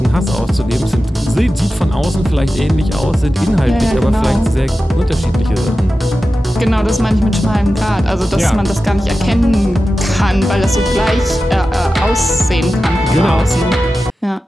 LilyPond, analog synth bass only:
\new Staff \with { instrumentName = "Analog synth bass" } { \clef bass \time 4/4 \key b \minor \tempo 4 = 136 r16 a,,16 a,,16 a,,16 r16 a,,16 a,,16 a,,16 r16 a,,16 a,,16 a,,16 r16 a,,16 a,,16 a,,16 | r16 g,,16 g,,16 g,,16 r16 g,,16 g,,16 g,,16 r16 g,,16 g,,16 g,,16 r16 g,,16 g,16 g,,16 | r16 e,,16 e,,16 e,,16 r16 e,,16 e,,16 e,,16 r16 e,,16 e,,16 e,,16 r16 e,,16 e,,16 e,,16 | r16 b,,16 b,,16 b,,16 r16 b,,16 b,,16 b,,16 r16 b,,16 b,,16 b,,16 r16 b,,16 b,,16 b,,16 |
r16 a,,16 a,,16 a,,16 r16 a,,16 a,,16 a,,16 r16 a,,16 a,,16 a,,16 r16 a,,16 a,,16 a,,16 | r16 g,,16 g,,16 g,,16 r16 g,,16 g,,16 g,,16 r16 g,,16 g,,16 g,,16 r16 g,,16 g,16 g,,16 | r16 e,,16 e,,16 e,,16 r16 e,,16 e,,16 e,,16 r16 e,,16 e,,16 e,,16 r16 e,,16 e,,16 e,,16 | r16 b,,16 b,,16 b,,16 r16 b,,16 b,,16 b,,16 r16 b,,16 b,,16 b,,16 r16 b,,16 b,,16 b,,16 | }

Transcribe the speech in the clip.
einen Hass auszuleben. Es sind, sie- sieht von außen vielleicht ähnlich aus, sind inhaltlich, Ja, ja, aber genau. vielleicht sehr unterschiedliche Sachen. Genau, das meine ich mit schmalem Grad. Also, dass Ja. man das gar nicht erkennen kann, weil das so gleich äh, äh, aussehen kann von Genau. außen. Ja.